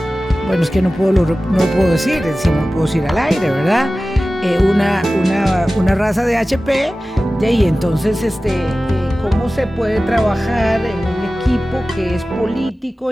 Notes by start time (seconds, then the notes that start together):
Already playing: B1 D3 A3 C4 D4 F#4 A4
0.30 kick, floor tom
0.52 B4
0.74 floor tom
1.16 A1, kick
1.53 D5
1.59 A3 C4 D4 F#4 A4 C5, snare, tambourine
1.81 floor tom
2.23 D5
2.45 A1 A2 G3 A3 C4 E4 A4, kick, floor tom
3.09 C2, floor tom
3.31 snare, tambourine
3.35 F#4
3.98 G4
4.16 F#4, kick, floor tom
4.59 E2, kick
5.02 A3 C4 E4 G4 A4, snare, tambourine
5.24 snare
5.45 G1, snare
5.67 snare
5.88 A1 A3 E4 G4 A4, kick, floor tom
6.53 floor tom
6.75 cross-stick
7.17 A1 C3 G3 B3, kick
7.60 A1, kick, floor tom
8.46 F#1 C4, snare
8.68 high tom
8.89 F#1, mid tom
9.10 floor tom
9.27 F#4
9.31 E1 E3 G3 B3 E4 G4 B4, kick, floor tom
9.36 E4
9.95 G3 B3 E4 F#4 B4, floor tom
10.17 E1 G4, cross-stick
10.60 G4, floor tom
11.03 F#4, floor tom
11.46 E1, kick
11.89 E4, cross-stick
12.10 floor tom
12.31 G3 B3 E4 A4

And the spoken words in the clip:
bueno, es que no puedo lo, no lo puedo decir, es decir, no lo puedo decir al aire, ¿verdad? Eh, una, una, una raza de HP, de ahí entonces, este, eh, ¿cómo se puede trabajar en un equipo que es político